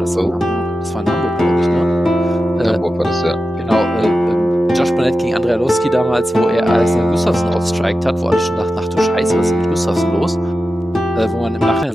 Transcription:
0, 0, Header, 1, 2, 480
1, 0, Start_track
1, 0, Key_signature, -1, "major"
1, 0, Tempo, 659341
1, 1015, Time_signature, 4, 2, 24, 8
1, 8613, End_track
2, 0, Start_track
2, 0, Title_t, "Nylon-string guitar"
2, 0, Program_c, 0, 24
2, 0, Note_on_c, 0, 41, 93
2, 0, Note_on_c, 0, 64, 64
2, 296, Note_on_c, 0, 67, 72
2, 768, Note_off_c, 0, 64, 0
2, 773, Note_on_c, 0, 60, 62
2, 776, Note_off_c, 0, 67, 0
2, 777, Note_on_c, 0, 64, 64
2, 784, Note_on_c, 0, 67, 73
2, 1004, Note_off_c, 0, 41, 0
2, 1013, Note_on_c, 0, 41, 84
2, 1487, Note_off_c, 0, 64, 0
2, 1495, Note_on_c, 0, 64, 67
2, 2209, Note_off_c, 0, 67, 0
2, 2217, Note_on_c, 0, 67, 68
2, 2695, Note_off_c, 0, 60, 0
2, 2695, Note_off_c, 0, 64, 0
2, 2696, Note_off_c, 0, 67, 0
2, 2698, Note_on_c, 0, 60, 64
2, 2705, Note_on_c, 0, 64, 60
2, 2708, Note_on_c, 0, 67, 68
2, 2928, Note_off_c, 0, 41, 0
2, 2937, Note_on_c, 0, 41, 85
2, 2994, Note_off_c, 0, 64, 0
2, 2995, Note_off_c, 0, 67, 0
2, 3417, Note_off_c, 0, 60, 0
2, 3417, Note_on_c, 0, 60, 65
2, 4141, Note_on_c, 0, 69, 77
2, 4618, Note_off_c, 0, 69, 0
2, 4620, Note_on_c, 0, 57, 63
2, 4621, Note_off_c, 0, 60, 0
2, 4624, Note_on_c, 0, 60, 63
2, 4631, Note_on_c, 0, 69, 71
2, 4848, Note_off_c, 0, 41, 0
2, 4857, Note_on_c, 0, 41, 91
2, 5339, Note_off_c, 0, 60, 0
2, 5342, Note_on_c, 0, 60, 67
2, 6047, Note_off_c, 0, 69, 0
2, 6056, Note_on_c, 0, 69, 74
2, 6520, Note_off_c, 0, 57, 0
2, 6529, Note_off_c, 0, 69, 0
2, 6529, Note_on_c, 0, 57, 62
2, 6531, Note_off_c, 0, 60, 0
2, 6533, Note_on_c, 0, 60, 65
2, 6538, Note_on_c, 0, 69, 73
2, 6762, Note_off_c, 0, 41, 0
2, 6771, Note_on_c, 0, 41, 92
2, 6826, Note_off_c, 0, 57, 0
2, 6830, Note_off_c, 0, 69, 0
2, 7250, Note_off_c, 0, 60, 0
2, 7253, Note_on_c, 0, 64, 67
2, 7971, Note_on_c, 0, 67, 72
2, 8448, Note_off_c, 0, 64, 0
2, 8451, Note_on_c, 0, 60, 65
2, 8456, Note_on_c, 0, 64, 68
2, 8460, Note_off_c, 0, 67, 0
2, 8463, Note_on_c, 0, 67, 76
2, 8613, Note_off_c, 0, 41, 0
2, 8613, Note_off_c, 0, 60, 0
2, 8613, Note_off_c, 0, 64, 0
2, 8613, Note_off_c, 0, 67, 0
2, 8613, End_track
0, 0, End_of_file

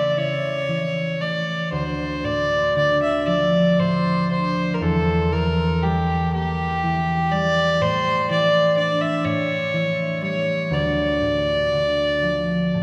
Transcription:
0, 0, Header, 1, 3, 480
1, 0, Start_track
1, 0, Key_signature, -1, "minor"
1, 0, Tempo, 1029160
1, 798, Time_signature, 6, 3, 24, 8
1, 2241, Tempo, 996678
1, 3681, Tempo, 967742
1, 5121, Tempo, 1023891
1, 6119, End_track
2, 0, Start_track
2, 0, Title_t, "Fiddle"
2, 0, Program_c, 0, 110
2, 0, Note_on_c, 0, 74, 70
2, 43, Note_off_c, 0, 74, 0
2, 43, Note_on_c, 0, 74, 52
2, 83, Note_on_c, 0, 73, 75
2, 90, Note_off_c, 0, 74, 0
2, 564, Note_on_c, 0, 74, 68
2, 571, Note_off_c, 0, 73, 0
2, 802, Note_off_c, 0, 74, 0
2, 805, Note_on_c, 0, 72, 68
2, 1048, Note_on_c, 0, 74, 75
2, 1055, Note_off_c, 0, 72, 0
2, 1288, Note_off_c, 0, 74, 0
2, 1293, Note_on_c, 0, 74, 70
2, 1402, Note_off_c, 0, 74, 0
2, 1410, Note_on_c, 0, 76, 74
2, 1520, Note_off_c, 0, 76, 0
2, 1527, Note_on_c, 0, 74, 73
2, 1768, Note_on_c, 0, 72, 77
2, 1775, Note_off_c, 0, 74, 0
2, 2005, Note_off_c, 0, 72, 0
2, 2009, Note_on_c, 0, 72, 81
2, 2210, Note_on_c, 0, 70, 57
2, 2217, Note_off_c, 0, 72, 0
2, 2253, Note_on_c, 0, 69, 80
2, 2261, Note_off_c, 0, 70, 0
2, 2493, Note_on_c, 0, 70, 74
2, 2500, Note_off_c, 0, 69, 0
2, 2733, Note_on_c, 0, 67, 72
2, 2740, Note_off_c, 0, 70, 0
2, 2971, Note_off_c, 0, 67, 0
2, 2977, Note_on_c, 0, 67, 79
2, 3452, Note_on_c, 0, 74, 95
2, 3459, Note_off_c, 0, 67, 0
2, 3693, Note_on_c, 0, 72, 94
2, 3701, Note_off_c, 0, 74, 0
2, 3928, Note_off_c, 0, 72, 0
2, 3936, Note_on_c, 0, 74, 82
2, 4151, Note_off_c, 0, 74, 0
2, 4165, Note_on_c, 0, 74, 77
2, 4284, Note_on_c, 0, 76, 74
2, 4292, Note_off_c, 0, 74, 0
2, 4401, Note_on_c, 0, 73, 81
2, 4409, Note_off_c, 0, 76, 0
2, 4877, Note_off_c, 0, 73, 0
2, 4889, Note_on_c, 0, 73, 82
2, 5137, Note_on_c, 0, 74, 77
2, 5144, Note_off_c, 0, 73, 0
2, 6119, Note_off_c, 0, 74, 0
2, 6119, End_track
3, 0, Start_track
3, 0, Title_t, "Harp"
3, 0, Program_c, 1, 46
3, 0, Note_on_c, 1, 49, 41
3, 79, Note_on_c, 1, 64, 43
3, 318, Note_on_c, 1, 52, 35
3, 558, Note_on_c, 1, 57, 37
3, 801, Note_on_c, 1, 38, 51
3, 821, Note_off_c, 1, 49, 0
3, 821, Note_off_c, 1, 52, 0
3, 1044, Note_on_c, 1, 45, 44
3, 1286, Note_on_c, 1, 50, 43
3, 1297, Note_off_c, 1, 64, 0
3, 1308, Note_off_c, 1, 45, 0
3, 1525, Note_on_c, 1, 53, 48
3, 1766, Note_on_c, 1, 45, 43
3, 1790, Note_off_c, 1, 50, 0
3, 2006, Note_on_c, 1, 50, 46
3, 2028, Note_off_c, 1, 45, 0
3, 2028, Note_off_c, 1, 53, 0
3, 2111, Note_off_c, 1, 57, 0
3, 2242, Note_on_c, 1, 40, 64
3, 2265, Note_off_c, 1, 38, 0
3, 2265, Note_off_c, 1, 50, 0
3, 2490, Note_on_c, 1, 52, 49
3, 2733, Note_on_c, 1, 55, 49
3, 2979, Note_on_c, 1, 58, 53
3, 3213, Note_off_c, 1, 52, 0
3, 3218, Note_on_c, 1, 52, 48
3, 3445, Note_off_c, 1, 55, 0
3, 3451, Note_on_c, 1, 55, 50
3, 3685, Note_on_c, 1, 45, 64
3, 3706, Note_off_c, 1, 40, 0
3, 3706, Note_off_c, 1, 52, 0
3, 3706, Note_off_c, 1, 55, 0
3, 3714, Note_off_c, 1, 58, 0
3, 3930, Note_on_c, 1, 52, 52
3, 4165, Note_on_c, 1, 62, 52
3, 4395, Note_off_c, 1, 45, 0
3, 4401, Note_on_c, 1, 45, 62
3, 4421, Note_off_c, 1, 52, 0
3, 4642, Note_on_c, 1, 52, 45
3, 4883, Note_on_c, 1, 55, 46
3, 5124, Note_on_c, 1, 38, 57
3, 5144, Note_off_c, 1, 45, 0
3, 5144, Note_off_c, 1, 52, 0
3, 5144, Note_off_c, 1, 55, 0
3, 5361, Note_on_c, 1, 45, 44
3, 5530, Note_off_c, 1, 62, 0
3, 5600, Note_on_c, 1, 50, 42
3, 5617, Note_off_c, 1, 45, 0
3, 5836, Note_on_c, 1, 53, 44
3, 6079, Note_on_c, 1, 45, 37
3, 6080, Note_on_c, 1, 81, 48
3, 6102, Note_off_c, 1, 50, 0
3, 6119, Note_off_c, 1, 38, 0
3, 6119, Note_off_c, 1, 45, 0
3, 6119, Note_off_c, 1, 53, 0
3, 6119, Note_off_c, 1, 81, 0
3, 6119, End_track
0, 0, End_of_file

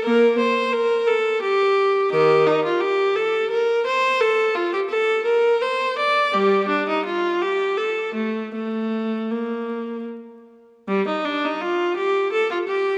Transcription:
0, 0, Header, 1, 2, 480
1, 0, Start_track
1, 0, Tempo, 694444
1, 25, Time_signature, 3, 2, 24, 8
1, 3385, Tempo, 716846
1, 4825, Tempo, 744417
1, 5785, Tempo, 778210
1, 7225, Tempo, 722022
1, 8626, End_track
2, 0, Start_track
2, 0, Title_t, "Viola"
2, 0, Program_c, 0, 41
2, 27, Note_on_c, 0, 70, 70
2, 30, Note_on_c, 0, 58, 66
2, 250, Note_off_c, 0, 58, 0
2, 260, Note_off_c, 0, 70, 0
2, 266, Note_on_c, 0, 72, 66
2, 500, Note_off_c, 0, 72, 0
2, 504, Note_on_c, 0, 70, 71
2, 741, Note_on_c, 0, 69, 72
2, 746, Note_off_c, 0, 70, 0
2, 979, Note_on_c, 0, 67, 81
2, 985, Note_off_c, 0, 69, 0
2, 1449, Note_off_c, 0, 67, 0
2, 1462, Note_on_c, 0, 51, 68
2, 1462, Note_on_c, 0, 67, 79
2, 1683, Note_off_c, 0, 51, 0
2, 1695, Note_off_c, 0, 67, 0
2, 1705, Note_on_c, 0, 63, 68
2, 1822, Note_off_c, 0, 63, 0
2, 1828, Note_on_c, 0, 65, 66
2, 1941, Note_off_c, 0, 65, 0
2, 1941, Note_on_c, 0, 67, 72
2, 2180, Note_off_c, 0, 67, 0
2, 2184, Note_on_c, 0, 69, 74
2, 2424, Note_off_c, 0, 69, 0
2, 2424, Note_on_c, 0, 70, 70
2, 2661, Note_off_c, 0, 70, 0
2, 2671, Note_on_c, 0, 72, 77
2, 2905, Note_off_c, 0, 72, 0
2, 2909, Note_on_c, 0, 69, 76
2, 3147, Note_off_c, 0, 69, 0
2, 3147, Note_on_c, 0, 65, 68
2, 3266, Note_off_c, 0, 65, 0
2, 3273, Note_on_c, 0, 67, 63
2, 3320, Note_off_c, 0, 67, 0
2, 3382, Note_on_c, 0, 69, 75
2, 3619, Note_off_c, 0, 69, 0
2, 3623, Note_on_c, 0, 70, 67
2, 3862, Note_off_c, 0, 70, 0
2, 3870, Note_on_c, 0, 72, 71
2, 4110, Note_off_c, 0, 72, 0
2, 4112, Note_on_c, 0, 74, 72
2, 4344, Note_off_c, 0, 74, 0
2, 4346, Note_on_c, 0, 55, 61
2, 4348, Note_on_c, 0, 67, 65
2, 4568, Note_off_c, 0, 55, 0
2, 4579, Note_on_c, 0, 62, 60
2, 4586, Note_off_c, 0, 67, 0
2, 4700, Note_off_c, 0, 62, 0
2, 4714, Note_on_c, 0, 63, 59
2, 4827, Note_on_c, 0, 65, 68
2, 4828, Note_off_c, 0, 63, 0
2, 5056, Note_off_c, 0, 65, 0
2, 5063, Note_on_c, 0, 67, 68
2, 5296, Note_on_c, 0, 69, 60
2, 5298, Note_off_c, 0, 67, 0
2, 5534, Note_on_c, 0, 57, 57
2, 5537, Note_off_c, 0, 69, 0
2, 5779, Note_off_c, 0, 57, 0
2, 5788, Note_on_c, 0, 57, 59
2, 6254, Note_off_c, 0, 57, 0
2, 6262, Note_on_c, 0, 58, 44
2, 6737, Note_off_c, 0, 58, 0
2, 7233, Note_on_c, 0, 55, 67
2, 7354, Note_off_c, 0, 55, 0
2, 7360, Note_on_c, 0, 63, 55
2, 7478, Note_off_c, 0, 63, 0
2, 7480, Note_on_c, 0, 62, 56
2, 7599, Note_off_c, 0, 62, 0
2, 7610, Note_on_c, 0, 63, 54
2, 7720, Note_on_c, 0, 65, 63
2, 7723, Note_off_c, 0, 63, 0
2, 7954, Note_on_c, 0, 67, 62
2, 7956, Note_off_c, 0, 65, 0
2, 8185, Note_off_c, 0, 67, 0
2, 8189, Note_on_c, 0, 69, 69
2, 8306, Note_off_c, 0, 69, 0
2, 8316, Note_on_c, 0, 65, 55
2, 8362, Note_off_c, 0, 65, 0
2, 8426, Note_on_c, 0, 67, 62
2, 8626, Note_off_c, 0, 67, 0
2, 8626, End_track
0, 0, End_of_file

